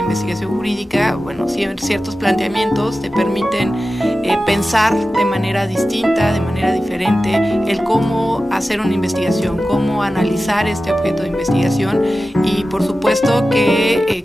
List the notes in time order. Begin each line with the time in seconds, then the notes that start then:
Already playing: A#4 A#5
0.06 G#2
0.48 G#3 B3 F#4
0.93 C#2 F3
1.38 B3 C#4 D4 F4
1.82 F#2
2.25 G#3 A3 E4 F#4 F#5
2.54 A4 A5
2.71 C#2
3.13 G#3 A3 E4 F#4 B4 B5
3.42 C#5 C#6
3.60 B1 B2
4.00 A3 B3 D4 E4 E5
4.29 G#4 G#5
4.47 E2
4.87 G#3 D4 E4 A4 A5
5.14 B4 B5
5.34 A1
5.75 A3 B3 C#4 F#4 C#5
6.04 E4 E5
6.19 E1 E2
6.62 A3 B3 C#4 F#4 F#5
7.05 G#2 G#3 G#4 G#5
7.34 E4 E5
7.50 G#3 B3 F#4
7.79 F4 F5
7.94 C#2 F3
8.38 B3 C#4 F4
8.84 F#2 F#3
9.14 C#5
9.27 E3 F#3 G#3 A3
9.58 B4
9.72 C#2
10.16 E3 F#3 G#3 A3 A4
10.60 E2
10.89 D5
11.04 E3 G3 D4
11.34 B4
11.48 A1 C#3
11.92 G3 A3 C#4 A4
12.35 D2 F#3
12.79 F#3 C#4 D4
13.07 C5
13.23 A1 C#3 C#5
13.51 B4
13.67 F#3 C#4 D4 A#4
13.95 A4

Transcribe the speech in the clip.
investigación jurídica, bueno, ciertos planteamientos te permiten eh, pensar de manera distinta, de manera diferente, el cómo hacer una investigación, cómo analizar este objeto de investigación y por supuesto que eh,